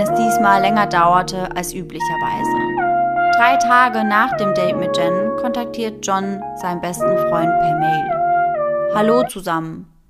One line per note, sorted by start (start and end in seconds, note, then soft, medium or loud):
0.01 2.30 D#3 medium
0.01 2.32 A#3 medium
0.07 2.34 D#2 medium
0.07 2.33 D4 medium
0.07 2.35 F4 medium
0.07 1.18 F5 medium
0.12 2.36 A#4 medium
2.00 2.35 A#5 loud
2.32 4.61 C#3 medium
2.32 4.62 G#3 medium
2.36 4.26 C#2 medium
2.36 4.63 A#3 soft
2.36 4.64 C4 medium
2.36 2.78 A#5 loud
2.41 4.66 D#4 medium
2.41 4.67 F4 medium
2.77 3.15 F5 medium
3.16 3.81 F5 medium
3.85 3.95 F#5 medium
3.93 4.33 G5 loud
4.31 4.65 D2 medium
4.31 4.73 D#5 medium
4.63 6.92 C#3 medium
4.63 6.93 G#3 medium
4.68 7.00 C#2 medium
4.68 6.95 C3 soft
4.68 6.94 A#3 medium
4.68 5.85 C#5 medium
4.72 6.97 D#4 soft
4.72 6.98 G#4 medium
6.23 6.40 F5 medium
6.42 6.59 G#5 medium
6.61 6.96 A#5 medium
6.93 9.23 D#3 medium
6.93 9.24 A#3 medium
6.99 8.88 D#2 medium
6.99 9.26 D3 soft
6.99 9.27 F4 medium
6.99 7.41 D#5 medium
7.05 9.28 G4 medium
7.39 7.76 F5 medium
7.78 8.10 G5 loud
8.08 8.18 E5 medium
8.16 8.56 F5 loud
8.54 8.95 D5 medium
8.93 9.26 E2 medium
8.93 9.24 D#5 medium
9.23 9.29 D#3 medium
9.23 9.29 G5 medium